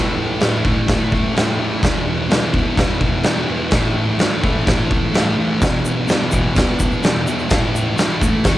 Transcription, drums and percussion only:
0.40 snare loud
0.40 crash medium
0.65 kick medium
0.88 kick loud
0.88 snare loud
0.88 crash medium
1.12 kick medium
1.37 snare loud
1.37 crash medium
1.83 kick loud
1.83 snare loud
1.83 crash medium
2.31 snare loud
2.31 crash medium
2.54 kick medium
2.77 kick loud
2.77 snare loud
2.77 crash medium
3.01 kick medium
3.23 snare loud
3.23 crash medium
3.71 kick loud
3.71 snare loud
3.71 crash medium
4.19 snare loud
4.19 crash medium
4.44 kick medium
4.67 kick loud
4.67 snare loud
4.67 crash medium
4.91 kick medium
5.14 snare loud
5.14 crash medium
5.62 kick loud
5.62 snare loud
5.62 crash medium
5.62 shaker medium
5.85 shaker loud
6.08 snare loud
6.08 crash medium
6.08 shaker medium
6.31 kick medium
6.31 shaker loud
6.56 kick loud
6.56 snare loud
6.56 crash medium
6.56 shaker medium
6.79 kick medium
6.79 shaker loud
6.92 shaker soft
7.03 snare loud
7.03 crash medium
7.03 shaker medium
7.27 shaker loud
7.39 shaker soft
7.50 kick loud
7.50 snare loud
7.50 crash medium
7.50 shaker medium
7.75 shaker loud
7.98 snare loud
7.98 crash medium
7.98 shaker medium
8.22 kick medium
8.22 shaker loud
8.44 kick loud
8.44 snare loud
8.44 crash medium
8.44 shaker medium

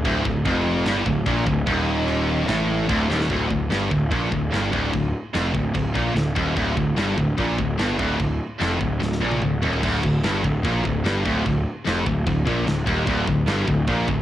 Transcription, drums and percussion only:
0.05 kick loud
0.05 china medium
0.25 kick loud
0.46 kick loud
0.46 china medium
0.86 snare loud
0.86 china medium
1.06 kick loud
1.26 kick loud
1.26 china medium
1.47 kick loud
1.67 kick loud
1.67 china medium
2.08 china medium
2.48 snare loud
2.48 china medium
2.89 kick loud
2.89 china medium
3.10 snare medium
3.21 snare loud
3.30 kick loud
3.30 china medium
3.50 kick medium
3.71 snare loud
3.71 china medium
3.91 kick loud
4.12 kick loud
4.12 china medium
4.32 kick medium
4.53 snare loud
4.53 china soft
4.73 kick loud
4.93 kick medium
4.93 china medium
5.34 snare loud
5.34 china medium
5.55 kick medium
5.75 kick loud
5.75 china medium
5.95 kick loud
6.16 snare loud
6.16 china medium
6.36 kick loud
6.57 kick loud
6.57 china medium
6.77 kick loud
6.97 snare loud
6.97 china medium
7.18 kick medium
7.38 kick medium
7.38 china medium
7.59 kick medium
7.79 snare loud
7.79 china soft
7.99 kick loud
8.20 kick loud
8.20 china medium
8.61 snare loud
8.61 china medium
8.81 kick medium
9.02 snare medium
9.12 snare medium
9.32 high tom medium
9.42 mid tom medium
9.63 floor tom loud
9.73 floor tom medium
9.83 kick loud
9.83 china medium
9.83 crash loud
10.03 kick medium
10.23 snare loud
10.23 china medium
10.44 kick medium
10.65 kick loud
10.65 china medium
10.85 kick medium
11.05 snare loud
11.05 china medium
11.26 kick loud
11.46 kick medium
11.46 china medium
11.87 snare loud
11.87 china medium
12.06 kick medium
12.27 kick medium
12.27 china medium
12.47 kick loud
12.67 snare loud
12.67 china medium
12.87 kick loud
13.07 kick loud
13.07 china medium
13.27 kick medium
13.47 snare loud
13.47 china medium
13.68 kick medium
13.87 kick loud
13.87 china medium
14.08 kick medium

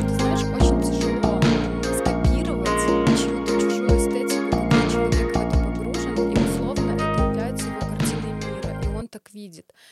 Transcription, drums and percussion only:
0.00 closed hi-hat soft
0.19 closed hi-hat medium
0.19 tambourine medium
0.41 closed hi-hat medium
0.41 tambourine soft
0.60 kick loud
0.60 closed hi-hat medium
0.60 tambourine soft
0.82 closed hi-hat soft
1.01 closed hi-hat medium
1.01 tambourine medium
1.23 closed hi-hat soft
1.23 tambourine soft
1.42 snare loud
1.42 closed hi-hat medium
1.42 tambourine soft
1.64 closed hi-hat soft
1.83 closed hi-hat medium
1.83 tambourine medium
2.05 closed hi-hat medium
2.05 tambourine soft
2.25 kick loud
2.25 closed hi-hat medium
2.25 tambourine soft
2.46 closed hi-hat soft
2.66 closed hi-hat medium
2.66 tambourine medium
2.88 closed hi-hat medium
2.88 tambourine soft
3.07 snare loud
3.07 closed hi-hat medium
3.07 tambourine soft
3.28 closed hi-hat soft
3.48 closed hi-hat medium
3.48 tambourine medium
3.70 closed hi-hat medium
3.70 tambourine soft
3.89 kick loud
3.89 closed hi-hat medium
3.89 tambourine soft
4.11 closed hi-hat soft
4.30 closed hi-hat medium
4.30 tambourine medium
4.52 closed hi-hat soft
4.52 tambourine soft
4.71 snare loud
4.71 closed hi-hat medium
4.71 tambourine soft
4.93 closed hi-hat soft
5.12 kick loud
5.12 closed hi-hat medium
5.12 tambourine medium
5.34 closed hi-hat medium
5.34 tambourine soft
5.53 kick loud
5.53 closed hi-hat medium
5.53 tambourine soft
5.75 closed hi-hat soft
5.94 closed hi-hat medium
5.94 tambourine medium
6.16 closed hi-hat medium
6.16 tambourine soft
6.36 snare loud
6.36 closed hi-hat soft
6.36 tambourine soft
6.57 closed hi-hat soft
6.76 closed hi-hat medium
6.76 tambourine medium
6.99 closed hi-hat medium
6.99 tambourine soft
7.18 kick loud
7.18 closed hi-hat medium
7.18 tambourine soft
7.40 closed hi-hat soft
7.59 closed hi-hat medium
7.59 tambourine medium
7.81 closed hi-hat medium
7.81 tambourine soft
8.00 snare loud
8.00 closed hi-hat medium
8.00 tambourine soft
8.22 closed hi-hat soft
8.41 closed hi-hat medium
8.41 tambourine medium
8.63 closed hi-hat medium
8.63 tambourine soft
8.83 kick loud
8.83 closed hi-hat medium
8.83 tambourine soft

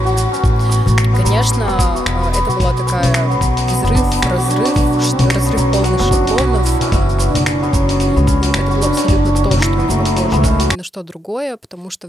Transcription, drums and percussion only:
0.06 shaker soft
0.17 shaker medium
0.32 darbuka ka soft
0.32 shaker soft
0.44 kick loud
0.44 shaker soft
0.60 shaker soft
0.70 darbuka tek medium
0.70 shaker medium
0.86 darbuka dum medium
0.86 shaker soft
0.98 finger snap loud
0.98 shaker soft
1.15 shaker soft
1.26 shaker medium
1.41 darbuka ka soft
1.41 shaker soft
1.52 darbuka tek medium
1.52 shaker soft
1.68 darbuka ka soft
1.68 darbuka tek medium
1.68 shaker soft
1.79 kick loud
1.79 shaker medium
1.96 shaker soft
2.06 finger snap medium
2.06 shaker soft
2.22 darbuka tek soft
2.22 shaker soft
2.33 shaker medium
2.49 darbuka dum medium
2.49 shaker soft
2.60 kick loud
2.60 open hi-hat soft
2.60 shaker soft
2.77 shaker soft
2.87 darbuka tek medium
2.87 shaker medium
3.03 open hi-hat soft
3.03 darbuka dum medium
3.03 shaker soft
3.14 finger snap medium
3.14 open hi-hat soft
3.14 shaker soft
3.31 shaker soft
3.41 kick medium
3.41 shaker medium
3.57 open hi-hat soft
3.57 shaker soft
3.68 open hi-hat soft
3.68 shaker soft
3.85 shaker soft
3.95 kick loud
3.95 darbuka ka medium
3.95 darbuka tek medium
3.95 shaker medium
4.12 open hi-hat medium
4.12 shaker soft
4.22 finger snap medium
4.22 open hi-hat soft
4.22 darbuka ka medium
4.22 shaker soft
4.39 shaker soft
4.50 shaker medium
4.65 open hi-hat soft
4.65 darbuka ka soft
4.65 shaker soft
4.76 kick loud
4.76 open hi-hat soft
4.76 shaker soft
4.93 shaker soft
5.03 darbuka tek medium
5.03 shaker medium
5.19 open hi-hat medium
5.19 darbuka dum medium
5.19 shaker soft
5.30 finger snap loud
5.30 open hi-hat soft
5.30 shaker soft
5.47 shaker soft
5.58 shaker medium
5.72 open hi-hat medium
5.72 darbuka ka soft
5.72 shaker soft
5.84 open hi-hat soft
5.84 darbuka tek medium
5.84 shaker soft
5.99 darbuka ka soft
5.99 darbuka tek medium
5.99 shaker soft
6.11 kick loud
6.11 shaker medium
6.27 open hi-hat medium
6.27 shaker soft
6.38 finger snap medium
6.38 open hi-hat soft
6.38 shaker soft
6.55 shaker soft
6.66 shaker medium
6.81 open hi-hat soft
6.81 darbuka dum medium
6.81 shaker soft
6.92 kick loud
6.92 open hi-hat soft
6.92 shaker soft
7.09 shaker soft
7.19 darbuka tek medium
7.19 shaker medium
7.34 open hi-hat medium
7.34 darbuka dum medium
7.34 shaker soft
7.46 finger snap medium
7.46 open hi-hat soft
7.46 shaker soft
7.63 shaker soft
7.73 kick loud
7.73 shaker medium
7.89 open hi-hat soft
7.89 shaker soft
8.00 open hi-hat soft
8.00 shaker soft
8.17 shaker soft
8.27 kick loud
8.27 darbuka ka medium
8.27 darbuka tek soft
8.27 shaker medium
8.43 open hi-hat medium
8.43 shaker soft
8.54 finger snap loud
8.54 open hi-hat soft
8.54 darbuka ka medium
8.54 shaker soft
8.71 shaker soft
8.82 shaker medium
8.97 open hi-hat medium
8.97 darbuka ka medium
8.97 shaker soft
9.08 kick loud
9.08 open hi-hat soft
9.08 shaker soft
9.25 shaker soft
9.35 darbuka tek medium
9.35 shaker medium
9.50 open hi-hat medium
9.50 darbuka dum medium
9.50 shaker soft
9.62 finger snap loud
9.62 open hi-hat soft
9.62 shaker soft
9.79 shaker soft
9.90 shaker medium
10.05 open hi-hat medium
10.05 darbuka ka soft
10.05 shaker soft
10.16 open hi-hat soft
10.16 darbuka tek medium
10.16 shaker soft
10.32 darbuka ka soft
10.32 darbuka tek medium
10.32 shaker soft
10.44 kick loud
10.44 shaker medium
10.60 open hi-hat medium
10.60 shaker soft
10.70 finger snap loud
10.70 open hi-hat soft
10.70 shaker soft

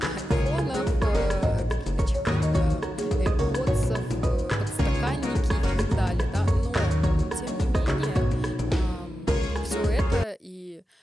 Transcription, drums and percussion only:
0.02 cross-stick medium
0.02 clap medium
0.02 open hi-hat medium
0.02 low conga medium
0.02 shaker medium
0.18 shaker loud
0.31 kick loud
0.31 low conga medium
0.31 shaker medium
0.46 shaker medium
0.58 cross-stick medium
0.58 shaker medium
0.74 low bongo medium
0.74 shaker loud
0.87 kick medium
0.87 high bongo medium
0.87 shaker medium
1.02 kick loud
1.02 cross-stick medium
1.02 shaker medium
1.15 open hi-hat medium
1.15 high bongo medium
1.15 shaker medium
1.30 cross-stick loud
1.30 shaker medium
1.42 kick loud
1.42 mid tom loud
1.42 low conga medium
1.42 shaker medium
1.58 low bongo medium
1.58 shaker soft
1.71 cross-stick loud
1.71 shaker medium
1.86 low bongo medium
1.86 shaker medium
1.99 kick loud
1.99 high bongo medium
1.99 shaker medium
2.14 shaker medium
2.26 cross-stick medium
2.26 clap medium
2.26 mid tom medium
2.26 low conga medium
2.26 shaker medium
2.42 shaker loud
2.55 kick loud
2.55 low conga medium
2.55 shaker medium
2.70 shaker medium
2.83 cross-stick medium
2.83 shaker medium
2.98 low bongo medium
2.98 shaker loud
3.11 kick medium
3.11 high bongo medium
3.11 shaker medium
3.26 kick medium
3.26 cross-stick medium
3.26 shaker medium
3.39 open hi-hat medium
3.39 high bongo medium
3.39 shaker medium
3.54 cross-stick loud
3.54 shaker medium
3.67 kick loud
3.67 mid tom loud
3.67 low conga medium
3.67 shaker medium
3.82 low bongo medium
3.82 shaker soft
3.95 cross-stick loud
3.95 shaker medium
4.10 low bongo medium
4.10 shaker medium
4.23 kick loud
4.23 high bongo medium
4.23 shaker medium
4.39 shaker medium
4.51 cross-stick loud
4.51 clap loud
4.51 mid tom medium
4.51 low conga medium
4.51 shaker medium
4.67 shaker loud
4.79 kick loud
4.79 low conga medium
4.79 shaker medium
4.94 shaker medium
5.07 cross-stick medium
5.07 shaker medium
5.23 low bongo medium
5.23 shaker loud
5.35 kick medium
5.35 high bongo medium
5.35 shaker medium
5.50 kick loud
5.50 cross-stick loud
5.50 shaker medium
5.63 open hi-hat medium
5.63 high bongo medium
5.63 shaker medium
5.79 cross-stick loud
5.79 shaker medium
5.91 kick loud
5.91 mid tom loud
5.91 low conga medium
5.91 shaker medium
6.07 low bongo medium
6.07 shaker medium
6.20 cross-stick loud
6.20 shaker medium
6.35 low bongo medium
6.35 shaker medium
6.48 kick loud
6.48 high bongo medium
6.48 shaker medium
6.63 shaker medium
6.75 cross-stick loud
6.75 clap medium
6.75 mid tom loud
6.75 low conga medium
6.75 shaker medium
6.91 shaker loud
7.03 kick loud
7.03 low conga medium
7.03 shaker medium
7.19 shaker medium
7.31 cross-stick medium
7.31 shaker medium
7.47 low bongo medium
7.47 shaker loud
7.60 kick loud
7.60 high bongo medium
7.60 shaker medium
7.75 kick medium
7.75 cross-stick medium
7.75 shaker medium
7.88 clap loud
7.88 high bongo medium
7.88 shaker medium
8.03 cross-stick loud
8.03 shaker medium
8.15 kick loud
8.15 mid tom loud
8.15 high bongo medium
8.15 low conga medium
8.15 shaker medium
8.31 low bongo medium
8.31 shaker soft
8.44 cross-stick loud
8.44 shaker medium
8.59 low bongo medium
8.59 shaker medium
8.72 kick loud
8.72 snare loud
9.28 kick loud
9.28 crash loud
9.28 low conga medium
9.28 shaker medium
9.43 shaker medium
9.56 cross-stick medium
9.56 shaker medium
9.71 low bongo medium
9.71 shaker loud
9.84 kick loud
9.84 high bongo medium
9.84 shaker medium
9.99 kick loud
9.99 cross-stick medium
9.99 shaker medium
10.12 open hi-hat medium
10.12 high bongo medium
10.12 shaker medium

